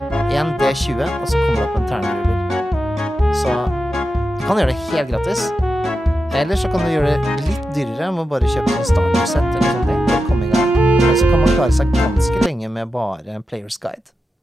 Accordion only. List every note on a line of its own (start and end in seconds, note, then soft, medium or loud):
0.11 0.21 G#3 medium
0.11 0.21 C#4 soft
0.11 0.21 F4 soft
0.59 0.69 G#3 medium
0.59 0.69 C#4 medium
0.59 0.69 F4 medium
1.06 1.17 G#3 soft
1.06 1.17 C#4 soft
1.06 1.16 F4 soft
1.54 1.64 G#3 medium
1.54 1.64 C#4 soft
1.54 1.65 F4 medium
2.02 2.12 A#3 soft
2.02 2.12 C#4 soft
2.02 2.12 F#4 medium
2.49 2.60 A#3 medium
2.49 2.60 C#4 soft
2.49 2.60 F#4 medium
2.97 3.07 G#3 soft
2.97 3.07 C#4 soft
2.97 3.07 D#4 soft
3.45 3.55 G#3 soft
3.45 3.55 C#4 soft
3.45 3.55 D#4 medium
3.92 4.03 G#3 soft
3.92 4.02 C#4 soft
3.92 4.03 F4 medium
4.40 4.51 G#3 soft
4.40 4.51 C#4 soft
4.40 4.51 F4 soft
4.89 4.99 G#3 soft
4.89 4.99 B3 soft
4.89 4.99 E4 medium
5.36 5.46 G#3 soft
5.36 5.46 B3 soft
5.36 5.47 E4 medium
5.84 5.94 A3 soft
5.84 5.94 C#4 soft
5.84 5.94 E4 soft
6.31 6.41 A3 medium
6.31 6.41 C#4 soft
6.31 6.41 E4 medium
6.76 6.87 G#3 soft
6.76 6.87 C4 soft
6.76 6.87 D#4 soft
7.24 7.34 G#3 medium
7.24 7.34 C4 soft
7.24 7.34 D#4 medium
8.67 8.77 A#3 soft
8.67 8.77 C#4 soft
8.67 8.77 F4 soft
9.14 9.24 A#3 medium
9.14 9.24 C#4 medium
9.14 9.24 F4 medium
9.61 9.71 A#3 medium
9.61 9.71 C#4 medium
9.61 9.71 F4 medium
10.08 10.17 A#3 medium
10.08 10.17 C#4 medium
10.08 10.17 F4 medium
10.54 10.64 A3 medium
10.54 10.64 C4 medium
10.54 10.64 F4 medium
11.01 11.10 A3 medium
11.01 11.10 C4 medium
11.01 11.11 F4 medium
11.48 11.57 A3 medium
11.48 11.57 C4 soft
11.48 11.57 F4 medium
11.96 12.05 A3 medium
11.96 12.05 C4 medium
11.96 12.05 F4 medium